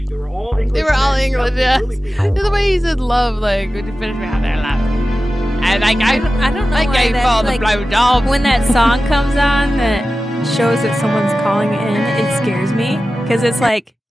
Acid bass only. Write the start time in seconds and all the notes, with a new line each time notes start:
Already playing: G1
0.52 G1
0.89 G1
2.19 G2
2.32 G1
2.42 F1
4.33 F1
4.70 F1
6.23 F1
6.61 F1
8.14 F1
8.51 F1
9.09 F1
9.80 A1